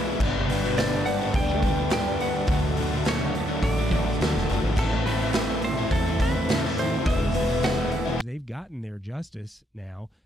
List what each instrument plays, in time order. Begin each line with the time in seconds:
Already playing: fingered electric bass B1, overdriven electric guitar E3 G#3 B3 E4, twelve-string acoustic guitar B3 E4 G#4, analog synth pad B4 E5 G#5 E6
0.07 overdriven electric guitar G#3 B3 E4
0.20 fingered electric bass G1, overdriven electric guitar G2 D3 G3 B3 D4, analog synth pad G5 A5, kick, crash
0.50 overdriven electric guitar D3 G3 B3 D4, open hi-hat
0.63 overdriven electric guitar G2 D3 G3 B3 D4
0.77 overdriven electric guitar G2 D3 G3 B3 D4, twelve-string acoustic guitar A4, clean electric guitar D5, snare, open hi-hat
0.91 overdriven electric guitar G3 B3 D4
1.05 overdriven electric guitar D3 G3 B3 D4, twelve-string acoustic guitar D4, clean electric guitar F#5, muted overdriven electric guitar stroke, open hi-hat
1.19 overdriven electric guitar G3 B3 D4
1.34 fingered electric bass D2, twelve-string acoustic guitar A4, clean electric guitar G5, kick, open hi-hat
1.48 overdriven electric guitar G3 B3 D4
1.62 overdriven electric guitar D3 G3 B3 D4, kick, open hi-hat
1.79 overdriven electric guitar G3 B3 D4
1.90 overdriven electric guitar G2 D3 G3 B3 D4, clean electric guitar G5, snare, open hi-hat
2.05 overdriven electric guitar G3 B3 D4
2.19 overdriven electric guitar D3 G3 B3 D4, clean electric guitar F#5, open hi-hat
2.32 overdriven electric guitar G3 B3 D4
2.47 fingered electric bass D2, overdriven electric guitar D3 F#3 A3 D4, analog synth pad A4 F#5, kick, open hi-hat
2.75 overdriven electric guitar D3 F#3 A3, open hi-hat
2.80 overdriven electric guitar D4
2.91 overdriven electric guitar D3 F#3 A3 D4
3.05 overdriven electric guitar D3 F#3 A3 D4, twelve-string acoustic guitar A4, clean electric guitar C#5, snare, open hi-hat
3.18 overdriven electric guitar F#3 A3 D4
3.34 overdriven electric guitar D3 F#3 A3 D4, muted overdriven electric guitar stroke, open hi-hat
3.47 overdriven electric guitar F#3 A3 D4
3.62 fingered electric bass A1, twelve-string acoustic guitar A4, clean electric guitar D5, kick, open hi-hat
3.77 overdriven electric guitar F#3 A3 D4
3.91 overdriven electric guitar D3 F#3 A3 D4, kick, open hi-hat
4.06 overdriven electric guitar F#3 A3 D4
4.19 fingered electric bass D2, overdriven electric guitar D3 F#3 A3 D4, snare, open hi-hat
4.33 fingered electric bass E1, overdriven electric guitar F#3 A3 D4
4.37 snare
4.48 fingered electric bass F#1, overdriven electric guitar D3 F#3 A3 D4, open hi-hat
4.63 fingered electric bass G#1, overdriven electric guitar F#3 A3 D4
4.76 fingered electric bass A1, overdriven electric guitar A2 E3 A3 C4, analog synth pad C4 E5 E6, clean electric guitar A4, kick, crash
4.81 overdriven electric guitar E4
5.05 overdriven electric guitar E3 A3 C4 E4, clean electric guitar B4, open hi-hat
5.20 overdriven electric guitar A2 E3 A3 C4 E4
5.33 overdriven electric guitar A2 E3 A3, twelve-string acoustic guitar A4, snare, open hi-hat
5.37 overdriven electric guitar C4 E4
5.49 overdriven electric guitar A3 C4 E4
5.62 overdriven electric guitar E3 A3 C4 E4, twelve-string acoustic guitar E4, clean electric guitar C5, muted overdriven electric guitar stroke, open hi-hat
5.77 overdriven electric guitar A3 C4 E4
5.91 fingered electric bass E2, clean electric guitar A4, twelve-string acoustic guitar A4, kick, open hi-hat
6.05 overdriven electric guitar A3 C4 E4
6.20 overdriven electric guitar E3 A3 C4 E4, clean electric guitar B4, kick, open hi-hat
6.35 overdriven electric guitar A3 C4 E4
6.48 overdriven electric guitar A2 E3 A3 C4 E4, snare, open hi-hat
6.63 overdriven electric guitar A3 C4 E4, clean electric guitar A4, snare
6.77 overdriven electric guitar E3 A3 C4 E4, clean electric guitar C5, open hi-hat
6.91 overdriven electric guitar A3 C4 E4
7.04 fingered electric bass E1, overdriven electric guitar E3 G#3 B3 E4, clean electric guitar E5, kick, open hi-hat
7.09 analog synth pad B4 G#5 E6
7.34 overdriven electric guitar E3 G#3 B3 E4, open hi-hat
7.47 overdriven electric guitar E3 G#3 B3 E4
7.63 overdriven electric guitar E3 G#3 B3, twelve-string acoustic guitar G#4, clean electric guitar F#5, snare, open hi-hat
7.67 overdriven electric guitar E4
7.77 overdriven electric guitar G#3 B3 E4
7.92 overdriven electric guitar E3 G#3, twelve-string acoustic guitar E4, muted overdriven electric guitar stroke, open hi-hat
7.96 overdriven electric guitar B3 E4
8.05 overdriven electric guitar G#3 B3 E4